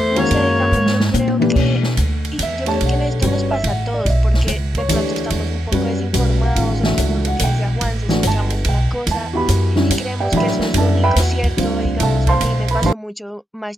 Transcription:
Already playing: upright bass E2, tenor saxophone A3, soprano saxophone C5
0.15 grand piano D#3 G#3 C#4 F#4 A#4, tenor saxophone A#3, ride
0.19 soprano saxophone C#5
0.30 upright bass F#2, ride
0.72 upright bass G#2, hi-hat pedal
0.86 snare
1.00 snare
1.13 upright bass A#2, hi-hat pedal, high tom
1.28 high tom
1.40 grand piano E3 A3 D4 G4 B4, high tom
1.55 upright bass B2, kick, crash
1.83 snare
1.97 upright bass D2, hi-hat pedal, ride
2.25 ride
2.38 upright bass E2, hi-hat pedal, ride
2.43 grand piano E5
2.66 grand piano A3 D4 G4 C#5 A5, ride
2.80 upright bass B1, ride
2.86 grand piano F#5
3.11 grand piano A4
3.22 upright bass G1, grand piano G3 C#4 F#4 B4, hi-hat pedal, ride
3.27 grand piano C#5
3.51 grand piano E5
3.64 upright bass A1, grand piano F#5, ride
3.94 grand piano D5
4.05 upright bass B1, grand piano D#5, ride
4.10 grand piano E5
4.34 snare
4.47 upright bass C#2, hi-hat pedal, ride
4.75 grand piano C#5, kick, ride
4.89 upright bass D2, grand piano E3 A3 D4 G4, hi-hat pedal, ride
5.16 ride
5.30 upright bass E2, ride
5.72 upright bass F#2, grand piano G3 C#4 F#4 B4, ride
6.13 upright bass B1, grand piano G3 C#4 F#4 B4, hi-hat pedal, ride
6.44 grand piano F#5
6.55 upright bass A1, grand piano D#3 G#3 C#4 F4, ride
6.83 grand piano E3 A3 D4 F#4 E5, snare
6.97 upright bass C#2, hi-hat pedal, ride
7.25 grand piano F#5, ride
7.39 upright bass B1, hi-hat pedal, ride
7.44 grand piano G5
7.81 upright bass A1, ride
8.09 grand piano E3 A3 D4 F#4, snare
8.23 upright bass G1, hi-hat pedal, ride
8.27 grand piano A5
8.50 ride
8.65 upright bass B1, ride
8.69 grand piano G5
8.92 muted upright bass stroke
9.07 upright bass E2, ride
9.11 grand piano A5
9.33 grand piano B3 E4 F#4 G4 B5
9.48 upright bass F#2, hi-hat pedal, ride
9.75 grand piano D3 G3 C#4 E4, snare
9.90 upright bass G2, hi-hat pedal, ride
10.20 grand piano G4 D5 E5 G5
10.32 upright bass A2, grand piano E3 F#3 A3 D4, ride
10.37 grand piano B4 E5 G5 B5
10.47 snare
10.59 muted upright bass stroke, snare
10.74 upright bass F#2, grand piano D3 G3 C#4 E4 A5, hi-hat pedal, ride
10.78 grand piano A4 D5 E5
11.03 grand piano B4 E5 G5 B5
11.16 upright bass E2, grand piano F#4, snare, hi-hat pedal, ride
11.43 kick, ride
11.57 upright bass D2, grand piano D3 G3 C4 F4, ride
11.85 kick
11.99 upright bass C2, grand piano A4 E5 F5 A5, hi-hat pedal, ride
12.27 grand piano C5 F5 A5 C6, kick, ride
12.41 upright bass B1, hi-hat pedal, ride
12.68 grand piano B4 B5, ride
12.82 upright bass A1, grand piano E3 A3 D4 G4, ride
12.86 grand piano C5 F5 A5 C6

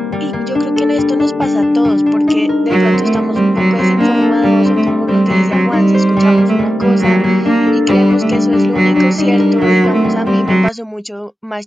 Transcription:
Already playing: harp G3 A#3 C4 D#4 C5
0.12 harp G3
0.33 harp A#3
0.55 harp D4
0.76 harp A4
0.98 harp G3
1.20 harp D4
1.41 harp G3
1.62 harp D4
1.85 harp G3
2.06 harp D4
2.28 harp D#4
2.49 harp A#4
2.71 cello F#3, harp F#3
2.93 harp C4
3.04 cello A3
3.14 harp G3
3.35 cello G3, harp C4
3.57 cello F#3, harp G3
3.79 cello F#3, harp C4
4.00 cello A#3, harp D4
4.22 harp A4
4.43 cello G3, harp G3
4.65 harp C4
4.76 cello A3
4.87 harp G3
5.08 cello G3, harp C4
5.29 cello F#3, harp G3
5.51 cello F#3, harp C4
5.73 cello G3, harp D#4
5.94 harp C5
6.16 cello G3, harp G3
6.38 harp A#3
6.49 cello A3
6.59 harp G3
6.81 cello G3, harp A#3
7.02 cello F#3, harp G3
7.24 cello F#3, harp A#3
7.46 cello A#3, harp D4
7.67 harp A4
7.88 cello G3, harp G3
8.10 harp D4
8.21 cello A3
8.32 harp G3
8.53 cello G3, harp D4
8.75 cello F#3, harp G3
8.96 cello F#3, harp D4
9.17 cello G3, harp D#4
9.40 harp A#4
9.61 cello F#3, harp F#3
9.84 harp C4
9.94 cello A3
10.04 harp G3
10.26 cello G3, harp C4
10.48 cello F#3, harp G3

